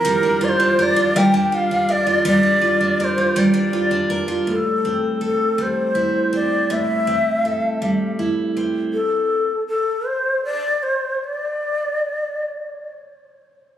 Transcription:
0.00 1.19 F3 medium
0.00 0.13 C4 medium
0.00 0.12 E4 medium
0.00 0.45 A#4 loud
0.05 1.15 G3 medium
0.05 0.78 A#4 medium
0.23 0.58 D4 medium
0.41 0.95 F4 medium
0.41 0.50 D5 medium
0.49 0.83 C5 medium
0.60 1.33 D4 medium
0.79 1.15 A#4 medium
0.79 1.19 D5 loud
0.96 1.51 F4 medium
1.16 2.25 G3 medium
1.16 1.87 A#4 medium
1.16 1.56 G5 loud
1.34 1.70 D4 medium
1.52 2.05 F4 medium
1.52 1.93 F5 loud
1.71 2.42 D4 medium
1.89 2.24 A#4 medium
1.89 2.26 D5 loud
2.07 2.60 F4 medium
2.25 3.36 G3 medium
2.25 2.99 A#4 medium
2.25 3.00 D5 loud
2.43 2.79 D4 medium
2.62 3.17 F4 medium
2.81 3.52 D4 medium
3.00 3.35 A#4 medium
3.00 3.05 D5 medium
3.04 3.40 C5 medium
3.18 3.72 F4 medium
3.36 5.24 G3 medium
3.36 4.09 A#4 medium
3.36 4.21 D5 medium
3.54 3.90 D4 medium
3.73 4.27 F4 medium
3.91 4.54 D4 medium
4.10 4.55 A#4 medium
4.28 4.55 F4 medium
4.47 6.69 A2 medium
4.47 5.19 A4 medium
4.85 6.32 C4 soft
5.21 7.44 A4 soft
5.21 5.63 A4 medium
5.58 7.80 G3 medium
5.58 6.34 C5 medium
5.95 8.17 E4 soft
6.33 7.07 C4 soft
6.33 6.74 D5 medium
6.70 8.92 A2 medium
6.70 8.19 E5 medium
7.07 8.56 C4 soft
7.45 9.50 A4 soft
7.82 9.00 G3 medium
8.19 9.00 E4 soft
8.57 9.50 C4 soft
8.93 9.63 A4 medium
9.68 10.08 A4 medium
10.06 10.44 C5 medium
10.45 10.84 D5 medium
10.83 11.25 C5 medium
11.24 12.92 D5 medium

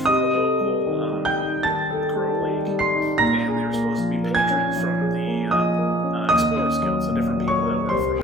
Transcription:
0.00 0.10 D#3 soft
0.00 0.11 G#3 soft
0.00 0.11 C4 soft
0.00 0.11 C5 soft
0.00 0.10 F5 medium
0.00 0.10 C6 medium
0.06 1.61 C3 soft
0.06 1.22 D#5 medium
0.06 1.26 D#6 medium
0.35 0.78 A4 soft
0.61 1.03 G3 soft
0.87 1.29 D#3 soft
1.13 1.55 G3 soft
1.25 1.62 G5 medium
1.25 1.64 G6 medium
1.41 1.81 D#4 soft
1.63 2.06 D#3 soft
1.63 2.77 A5 medium
1.63 2.80 A6 medium
1.91 2.31 A4 soft
2.16 2.57 G3 soft
2.41 2.83 D#3 soft
2.67 3.10 G3 soft
2.79 3.18 C6 medium
2.79 3.20 C7 medium
2.95 3.21 D#4 soft
3.18 4.71 A#2 medium
3.18 4.32 A#5 medium
3.18 4.36 A#6 loud
3.48 3.89 G#4 soft
3.73 4.14 A#3 soft
3.98 4.40 F3 soft
4.24 4.65 A#3 soft
4.35 5.48 G#5 medium
4.35 5.51 G#6 medium
4.50 4.91 C#4 soft
4.76 5.16 F3 soft
5.01 5.42 G#4 soft
5.27 5.68 A#3 soft
5.51 5.94 F3 soft
5.51 6.27 D#5 medium
5.51 6.27 D#6 medium
5.79 6.20 A#3 soft
6.04 6.30 C#4 soft
6.29 7.88 D#2 medium
6.29 7.46 D#5 medium
6.29 7.49 D#6 medium
6.57 6.99 C#4 soft
6.83 7.26 F#3 soft
7.11 7.53 A#2 soft
7.37 7.81 F#3 soft
7.48 7.88 C#5 medium
7.48 7.90 C#6 medium
7.63 7.91 A#3 soft
7.89 8.21 C2 medium
7.89 8.21 C5 medium
7.89 8.21 C6 medium

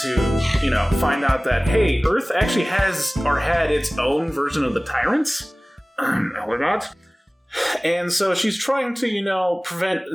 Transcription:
0.00 1.67 E5 loud
0.00 closed hi-hat medium
0.16 0.49 E1 loud
0.16 0.35 G3 medium
0.16 0.36 B3 medium
0.16 0.35 E4 loud
0.16 0.36 E4 medium
0.16 0.35 G4 medium
0.16 0.36 G4 medium
0.16 0.35 B4 loud
0.16 kick loud
0.16 closed hi-hat medium
0.16 cabasa medium
0.38 closed hi-hat medium
0.54 1.05 E1 loud
0.54 kick loud
0.54 cross-stick loud
0.54 closed hi-hat loud
0.75 closed hi-hat medium
0.75 cabasa medium
0.91 1.10 G3 medium
0.91 1.10 B3 loud
0.91 1.09 E4 medium
0.91 1.11 E4 loud
0.91 1.10 G4 medium
0.91 1.11 G4 loud
0.91 1.10 B4 loud
0.91 kick medium
0.91 closed hi-hat medium
0.91 cabasa medium
1.12 closed hi-hat soft
1.12 cabasa medium
1.29 kick loud
1.29 closed hi-hat medium
1.29 cabasa medium
1.51 1.65 F1 loud
1.51 closed hi-hat medium
1.66 1.99 B1 medium
1.66 1.85 F3 medium
1.66 1.85 B3 medium
1.66 1.84 D4 loud
1.66 1.85 D4 loud
1.66 1.85 F4 medium
1.66 1.86 F4 loud
1.66 1.85 B4 loud
1.66 kick loud
1.66 closed hi-hat medium
1.66 cabasa medium
1.88 1.94 F4 soft
1.88 1.94 B4 soft
1.88 closed hi-hat soft
1.88 cabasa medium
2.04 kick loud
2.04 cross-stick loud
2.04 closed hi-hat medium
2.25 closed hi-hat medium
2.25 cabasa medium
2.41 2.60 F3 medium
2.41 2.60 B3 medium
2.41 2.59 D4 medium
2.41 2.60 D4 medium
2.41 2.60 F4 medium
2.41 2.61 F4 medium
2.41 2.60 B4 loud
2.41 3.88 C5 loud
2.41 kick medium
2.41 closed hi-hat medium
2.41 cabasa medium
2.63 closed hi-hat soft
2.78 kick loud
2.78 closed hi-hat medium
2.78 cabasa medium
3.00 closed hi-hat medium
3.15 3.49 A1 loud
3.15 3.34 A3 medium
3.15 3.34 C4 loud
3.15 3.35 C4 medium
3.15 3.34 E4 medium
3.15 3.35 E4 medium
3.15 3.35 A4 loud
3.15 3.35 A4 medium
3.15 kick loud
3.15 closed hi-hat medium
3.15 cabasa medium
3.37 closed hi-hat medium
3.53 3.86 G1 medium
3.53 kick loud
3.53 cross-stick loud
3.53 closed hi-hat medium
3.75 closed hi-hat medium
3.75 cabasa medium
3.91 4.09 A1 loud
3.91 4.10 A3 medium
3.91 4.09 C4 loud
3.91 4.10 C4 loud
3.91 4.09 E4 medium
3.91 4.10 E4 medium
3.91 4.10 A4 loud
3.91 5.80 D5 loud
3.91 kick medium
3.91 closed hi-hat medium
3.91 cabasa medium
4.11 closed hi-hat medium
4.11 cabasa medium
4.28 kick loud
4.28 closed hi-hat medium
4.28 cabasa medium
4.50 4.64 D2 medium
4.50 closed hi-hat medium
4.65 4.98 C2 medium
4.65 4.84 A3 medium
4.65 4.84 D4 loud
4.65 4.84 D4 medium
4.65 4.84 F4 medium
4.65 4.85 F4 medium
4.65 4.84 A4 loud
4.65 4.85 A4 loud
4.65 kick medium
4.65 closed hi-hat medium
4.65 cabasa medium
4.87 4.94 F4 soft
4.87 4.94 A4 soft
4.87 cross-stick medium
4.87 closed hi-hat soft
4.87 cabasa medium
5.03 kick loud
5.03 cross-stick loud
5.03 closed hi-hat medium
5.25 closed hi-hat medium
5.25 cabasa medium
5.40 5.59 A3 medium
5.40 5.59 D4 medium
5.40 5.59 F4 medium
5.40 5.60 F4 medium
5.40 5.59 A4 loud
5.40 5.60 A4 medium
5.40 kick medium
5.40 closed hi-hat medium
5.40 cabasa medium
5.62 closed hi-hat medium
5.78 7.31 E5 loud
5.78 kick loud
5.78 closed hi-hat medium
5.78 cabasa medium
6.00 closed hi-hat medium
6.14 6.48 E2 loud
6.14 6.34 G3 medium
6.14 6.34 B3 loud
6.14 6.33 E4 medium
6.14 6.35 E4 medium
6.14 6.34 G4 medium
6.14 6.35 G4 loud
6.14 6.34 B4 loud
6.14 kick loud
6.14 closed hi-hat medium
6.14 cabasa medium
6.36 closed hi-hat medium
6.52 6.85 D2 loud
6.52 kick loud
6.52 cross-stick loud
6.52 closed hi-hat medium
6.74 closed hi-hat medium
6.74 cabasa medium
6.90 7.09 E2 loud
6.90 7.09 G3 medium
6.90 7.09 B3 medium
6.90 7.08 E4 medium
6.90 7.09 E4 loud
6.90 7.09 G4 medium
6.90 7.10 G4 loud
6.90 7.09 B4 loud
6.90 kick medium
6.90 closed hi-hat medium
6.90 cabasa medium
7.10 closed hi-hat soft
7.10 cabasa medium
7.27 7.60 B1 loud
7.27 8.41 D5 loud
7.27 kick loud
7.27 closed hi-hat medium
7.27 cabasa medium
7.50 closed hi-hat medium
7.64 7.97 A1 medium
7.64 7.83 F3 medium
7.64 7.84 B3 medium
7.64 7.83 D4 loud
7.64 7.84 D4 medium
7.64 7.83 F4 medium
7.64 7.84 F4 loud
7.64 7.84 B4 loud
7.64 kick loud
7.64 closed hi-hat medium
7.64 cabasa medium
7.87 7.93 F4 soft
7.87 7.93 B4 soft
7.87 closed hi-hat soft
7.87 cabasa medium
8.02 8.35 G1 medium
8.02 kick loud
8.02 snare medium
8.25 cabasa medium
8.40 8.59 C2 medium
8.40 8.59 F3 medium
8.40 8.59 B3 medium
8.40 8.58 D4 medium
8.40 8.59 D4 medium
8.40 8.58 F4 medium
8.40 8.59 F4 medium
8.40 8.59 B4 loud
8.40 snare medium
8.40 cabasa medium
8.62 snare loud

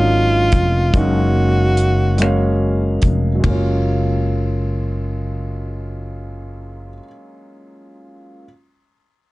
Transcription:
0.00 0.49 G#1 medium
0.00 0.92 F#3 medium
0.00 0.93 G#3 medium
0.00 0.95 A#3 medium
0.00 0.96 C#4 medium
0.00 3.46 D4 medium
0.00 0.81 D#4 medium
0.00 1.00 F4 loud
0.00 3.46 F4 loud
0.52 0.91 F1 medium
0.52 kick medium
0.52 closed hi-hat medium
0.92 2.99 F#1 medium
0.92 2.01 F#3 medium
0.92 2.02 G#3 medium
0.92 2.02 A#3 medium
0.92 2.03 C#4 medium
0.92 kick loud
0.92 closed hi-hat medium
0.97 2.04 D#4 medium
0.97 2.63 F#4 medium
1.77 closed hi-hat medium
2.17 3.26 F#3 medium
2.17 3.27 G#3 medium
2.17 3.27 A#3 medium
2.17 3.28 C#4 medium
2.17 closed hi-hat medium
2.22 3.28 F5 medium
2.22 finger snap medium
3.02 3.40 F1 medium
3.02 kick medium
3.02 closed hi-hat medium
3.35 6.89 F#3 medium
3.40 6.93 G#3 medium
3.44 6.99 F#1 medium
3.44 6.98 A#3 medium
3.44 kick medium
3.44 floor tom medium
3.44 ride bell medium
3.49 7.02 C#4 medium
3.53 7.07 F4 medium

